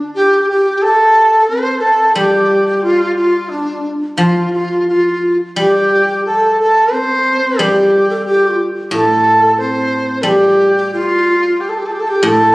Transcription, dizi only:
0.15 G4
0.49 G4
0.82 A4
1.47 C5
1.81 A4
2.15 G4
2.82 F4
3.16 F4
3.49 D4
4.17 F4
4.53 F4
4.88 F4
5.58 G4
6.25 A4
6.60 A4
6.93 C5
7.60 G4
8.25 G4
8.93 A4
9.58 C5
10.22 A4
10.28 G4
10.94 F4
11.60 G4
11.69 A4
11.78 G4
11.86 A4
11.92 G4
12.00 A4
12.08 G4
12.27 A4

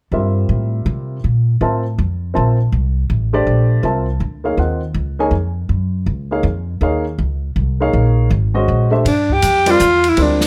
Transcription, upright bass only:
0.12 G2
0.49 A2
0.86 C3
1.24 A#2
1.61 A2
1.98 F2
2.36 A#1
2.72 C2
3.10 A1
3.47 A#1
3.83 C2
4.20 D2
4.57 D#2
4.94 C#2
5.31 F2
5.69 F#2
6.06 C#2
6.43 F2
6.81 D#2
7.18 C#2
7.56 C2
7.93 A#1
8.30 G#1
8.68 A#1
9.05 G2
9.43 F2
9.80 E2
10.17 D2

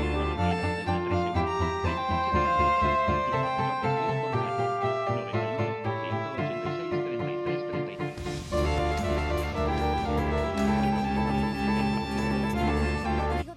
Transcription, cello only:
Already playing: D2
0.38 F2
0.63 F2
0.87 F2
1.11 F2
1.35 E2
1.60 E2
1.84 E2
2.09 E2
2.33 D2
2.58 D2
2.82 D2
3.07 D2
3.33 C3
3.58 C3
3.83 C3
4.08 C3
4.33 A#2
4.58 A#2
4.83 A#2
5.09 A#2
5.33 A2
5.59 A2
5.85 A2
6.11 A2
6.38 D3
6.65 D3
6.92 D3
7.20 D3
7.47 D3
7.73 D3
7.99 D3
8.26 D3
8.52 D2
9.04 D2
9.55 D2
10.05 D2
10.55 C#2
11.04 C#2
11.54 C#2
12.05 C#2
12.55 D2
13.05 D2

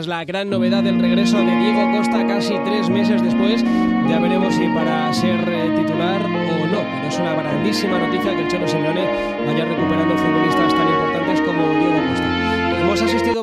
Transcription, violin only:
0.52 F4
2.14 D#4
2.51 C#4
2.90 D#4
3.29 F4
3.66 F#4
4.05 G#4
4.43 A#4
4.79 F#4
5.17 F4
5.54 D#4
5.93 F4
6.34 A4
6.75 F4
7.14 D#4
7.51 F4
7.87 F#4
8.25 F4
8.62 D#4
8.99 F4
9.37 F4
9.77 F#4
11.22 A#4
11.59 G#4
11.97 A4
12.71 C5
13.08 A#4

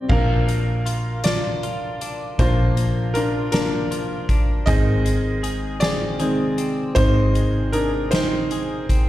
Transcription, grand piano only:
Already playing: G3 C4 D#4 D5 G5
0.09 F3 A#3 D4 A#4 F5
1.24 F4 D5
2.39 F3 A#3 D4 F4 C5
3.14 D4 A#4
3.52 F3 A#3 D4 A#4
4.66 D#3 G#3 C4 G#4 D#5
5.80 G#4 D5
6.20 D#3 G#3 C4
6.95 D#3 G#3 C4 D#4 C5
7.72 D4 A#4
8.11 D#4 C5

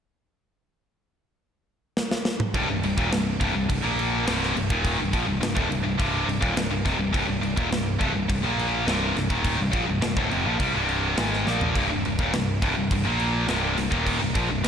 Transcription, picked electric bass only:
2.54 C1
2.68 C1
2.83 C1
2.97 D#1
3.12 C1
3.41 C1
3.54 C1
3.69 C1
3.85 A#1
4.28 C1
4.56 C1
4.70 D#1
4.99 C1
5.13 A#1
5.27 C1
5.43 C1
5.57 D1
5.70 C1
5.84 C1
5.99 C1
6.26 C1
6.42 D#1
6.55 C1
6.69 C1
6.85 F1
6.97 C1
7.14 C1
7.27 C1
7.42 C1
7.57 D#1
7.70 C1
8.01 C1
8.14 C1
8.30 C1
8.43 A#1
8.85 C1
9.16 C1
9.30 D#1
9.60 C1
9.73 A#1
9.88 C1
10.03 C1
10.17 D1
10.33 F1
10.46 A#1
10.59 C2
10.75 C1
11.18 G#1
11.47 A#1
11.76 C1
11.90 C1
12.03 C1
12.18 D#1
12.33 C1
12.62 C1
12.77 C1
12.91 C1
13.06 A#1
13.48 C1
13.77 C1
13.91 D#1
14.22 C1
14.35 A#1
14.50 C1
14.64 C1

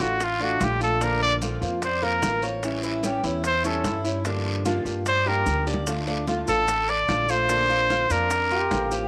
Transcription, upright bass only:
0.00 A1
0.61 A#1
1.61 F2
2.22 A1
3.24 E2
3.84 G2
4.85 G2
5.46 D2
6.48 A1
7.08 A#1
8.10 F2
8.71 A1

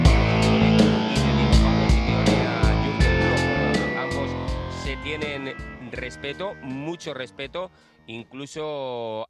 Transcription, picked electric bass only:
0.05 A1
0.62 A1
1.16 C#2
1.53 A1
2.08 A1
2.63 A1
3.00 F1
3.56 D2
4.11 F1
4.48 F1
5.03 F1
5.59 D2
5.96 D#2
6.51 D#2
7.06 G2
7.44 D#2
7.99 D#2
8.55 D#2

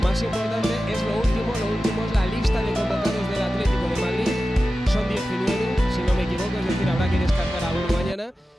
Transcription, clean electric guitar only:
0.02 C5
0.33 E5
0.63 D5
0.93 C5
2.45 A4
2.76 E5
2.90 D5
3.36 D5
3.67 B4
3.98 A4
4.27 A4
4.87 D5
5.17 B4
5.47 A4
5.79 B4
7.30 D5
7.75 C5

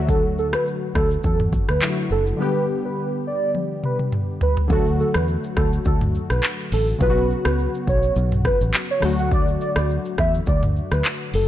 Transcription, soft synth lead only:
0.10 A4
0.39 A4
0.55 B4
0.96 A4
1.25 A4
1.70 B4
2.12 A4
2.41 B4
2.85 B4
3.27 D5
3.85 B4
4.42 B4
4.71 A4
5.00 A4
5.16 B4
5.58 A4
5.87 A4
6.32 B4
6.73 A4
7.02 B4
7.47 B4
7.89 C#5
8.46 B4
8.91 C#5
9.20 F#5
9.33 D5
9.62 D5
9.78 D5
10.19 E5
10.48 D5
10.93 B4
11.35 A4

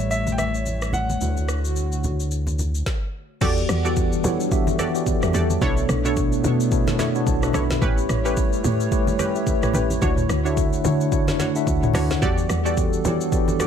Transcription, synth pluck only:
3.41 F#4 G4 A4 D5
3.85 F#4 G4 A4 D5
4.79 F#4 G4 A4 D5
5.34 F#4 G4 A4 D5
5.61 D4 E4 A4 C#5
6.05 D4 E4 A4 C#5
6.99 D4 E4 A4 C#5
7.54 D4 E4 A4 C#5
7.81 C#4 G4 B4
8.25 C#4 G4 B4
9.19 C#4 G4 B4
9.74 C#4 G4 B4
10.02 D4 F#4 C#5
10.45 D4 F#4 C#5
11.39 D4 F#4 C#5
11.94 D4 F#4 C#5
12.22 F#4 G4 A4 D5
12.65 F#4 G4 A4 D5
13.59 F#4 G4 A4 D5

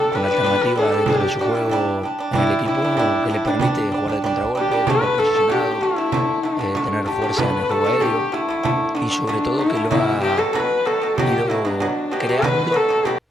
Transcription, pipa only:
0.13 G3 D4
0.28 G3 D4
0.44 G3 D4
0.75 G3 D4
0.92 G3 D4
1.08 G3 D4
1.39 G3 D4
1.55 G3 D4
1.71 G3 D4
2.03 G3 D4
2.19 G3 D4
2.33 G3 D4
2.66 G3 D4
2.82 G3 D4
2.98 G3 D4
3.29 G3 D4
3.45 G3 D4
3.61 G3 D4
3.92 G3 D4
4.08 G3 D4
4.24 G3 D4
4.55 G3 D4
4.71 G3 D4
4.88 D3 A3
5.18 D3 A3
5.35 D3 A3
5.50 D3 A3
5.81 D3 A3
5.96 D3 A3
6.12 D3 A3
6.43 D3 A3
6.59 D3 A3
6.75 D3 A3
7.06 D3 A3
7.22 D3 A3
7.37 D3 A3
7.69 D3 A3
7.84 D3 A3
8.00 D3 A3
8.32 D3 A3
8.49 D3 A3
8.63 D3 A3
8.95 D3 A3
9.11 D3 A3
9.27 D3 A3
9.59 D3 A3
9.75 D3 A3
9.91 B2 F#3
10.22 B2 F#3
10.37 B2 F#3
10.53 B2 F#3
10.85 B2 F#3
11.02 B2 F#3
11.18 B2 F#3
11.50 B2 F#3
11.65 B2 F#3
11.80 B2 F#3
12.11 B2 F#3
12.27 B2 F#3
12.42 B2 F#3
12.72 B2 F#3
12.89 B2 F#3
13.05 B2 F#3

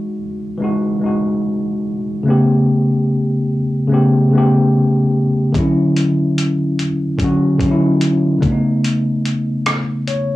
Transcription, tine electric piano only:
Already playing: E3 G#3 D#4 F#4
0.58 E3 G#3
0.62 D#4 F#4
0.99 E3 G#3
1.04 D#4 F#4
2.23 C#3 A3
2.28 B3 G4
3.87 C#3 A3
3.92 B3 G4
4.31 C#3 A3
4.35 B3 G4
5.52 D3 F#3
5.57 C#4 E4
7.17 D3 F#3
7.22 C#4 F#4
7.58 D3 F#3
7.62 C#4 D#4
7.71 E4
8.38 C#3 A3
8.43 B3 D4
8.52 D#4
10.08 C#5

